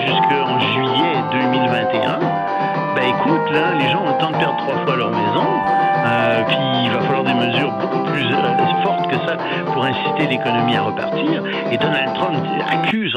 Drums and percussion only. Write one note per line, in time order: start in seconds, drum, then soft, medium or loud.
0.07 pandeiro medium
0.21 pandeiro soft
0.33 pandeiro medium
0.46 pandeiro medium
0.60 pandeiro medium
0.74 pandeiro soft
0.86 pandeiro medium
0.99 pandeiro medium
1.14 pandeiro medium
1.28 pandeiro soft
1.40 pandeiro medium
1.52 pandeiro medium
1.67 pandeiro medium
1.81 pandeiro soft
1.93 pandeiro medium
2.06 pandeiro medium
2.21 pandeiro medium
2.35 pandeiro soft
2.47 pandeiro medium
2.60 pandeiro medium
2.74 pandeiro medium
2.89 pandeiro soft
3.01 pandeiro medium
3.13 pandeiro medium
3.28 pandeiro medium
3.42 pandeiro soft
3.53 pandeiro medium
3.66 pandeiro medium
3.80 pandeiro medium
3.95 pandeiro soft
4.06 pandeiro medium
4.19 pandeiro medium
4.33 pandeiro medium
4.47 pandeiro soft
4.59 pandeiro medium
4.72 pandeiro medium
4.87 pandeiro medium
5.01 pandeiro soft
5.13 pandeiro medium
5.26 pandeiro medium
5.40 pandeiro medium
5.54 pandeiro soft
5.66 pandeiro medium
5.79 pandeiro medium
5.95 pandeiro medium
6.09 pandeiro soft
6.20 pandeiro medium
6.33 pandeiro medium
6.47 pandeiro medium
6.61 pandeiro soft
6.73 pandeiro medium
6.86 pandeiro medium
7.00 pandeiro medium
7.14 pandeiro soft
7.26 pandeiro medium
7.39 pandeiro medium
7.53 pandeiro medium
7.68 pandeiro soft
7.80 pandeiro medium
7.92 pandeiro medium
8.06 pandeiro medium
8.20 pandeiro soft
8.33 pandeiro medium
8.46 pandeiro medium
8.60 pandeiro medium
8.73 pandeiro soft
8.85 pandeiro medium
8.98 pandeiro medium
9.12 pandeiro medium
9.27 pandeiro soft
9.39 pandeiro medium
9.52 pandeiro medium
9.66 pandeiro medium
9.81 pandeiro soft
9.93 pandeiro medium
10.05 pandeiro medium
10.20 pandeiro medium
10.34 pandeiro soft
10.45 pandeiro medium
10.58 pandeiro medium
10.72 pandeiro medium
10.87 pandeiro soft
10.99 pandeiro medium
11.12 pandeiro medium
11.27 pandeiro medium
11.40 pandeiro soft
11.52 pandeiro medium
11.66 pandeiro medium
11.80 pandeiro medium
11.94 pandeiro soft
12.07 pandeiro medium
12.19 pandeiro medium
12.34 pandeiro medium
12.47 pandeiro soft
12.60 pandeiro medium
12.72 pandeiro medium
12.87 pandeiro medium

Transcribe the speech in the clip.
jusqu'en juillet 2021 ben écoute, là, les gens ont le temps de perdre trois fois leur maison, euh, puis il va falloir des mesures beaucoup plus euh, fortes que ça pour inciter l'économie à repartir. Et Donald Trump accuse